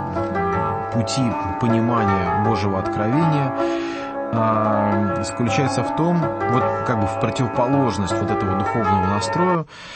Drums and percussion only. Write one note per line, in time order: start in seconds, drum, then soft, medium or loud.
0.07 tabla te medium
0.17 tabla na medium
0.17 tabla ge medium
0.35 tabla te medium
0.54 tabla na loud
0.54 tabla ge loud
0.93 tabla tin medium
0.93 tabla ge medium
1.12 tabla na medium
1.21 tabla ke medium
1.30 tabla te medium
1.40 tabla te medium
1.49 tabla ke medium
1.59 tabla te medium
1.68 tabla tin medium
1.68 tabla ge medium
1.88 tabla na medium
2.07 tabla tin medium
2.07 tabla ge medium
2.44 tabla na medium
2.44 tabla ge medium
2.63 tabla ge medium
2.82 tabla te medium
2.92 tabla te medium
3.01 tabla ke medium
3.11 tabla te medium
3.20 tabla tin medium
3.20 tabla ge medium
3.58 tabla na medium
3.96 tabla tin medium
4.15 tabla na medium
4.33 tabla te medium
4.43 tabla te medium
4.52 tabla ke medium
4.62 tabla te medium
4.71 tabla tin medium
4.90 tabla na medium
5.09 tabla na medium
5.09 tabla ge medium
5.47 tabla tin medium
5.47 tabla ge medium
5.66 tabla na medium
5.75 tabla ke medium
5.85 tabla te medium
5.94 tabla te medium
6.04 tabla ke medium
6.14 tabla te medium
6.23 tabla na medium
6.23 tabla ge medium
6.42 tabla ge medium
6.60 tabla na loud
6.60 tabla ge loud
6.98 tabla tin medium
6.98 tabla ge medium
7.16 tabla na medium
7.26 tabla ke medium
7.35 tabla te medium
7.45 tabla te medium
7.54 tabla ke medium
7.63 tabla te medium
7.72 tabla tin medium
7.72 tabla ge medium
8.10 tabla tin medium
8.10 tabla ge medium
8.47 tabla na medium
8.47 tabla ge medium
8.66 tabla te medium
8.75 tabla ge medium
8.85 tabla te medium
8.94 tabla te medium
9.03 tabla ke medium
9.12 tabla te medium
9.22 tabla tin medium
9.22 tabla ge medium
9.40 tabla na medium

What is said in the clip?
пути понимания Божьего откровения, заключается в том, вот как бы в противоположность вот этого духовного настроя,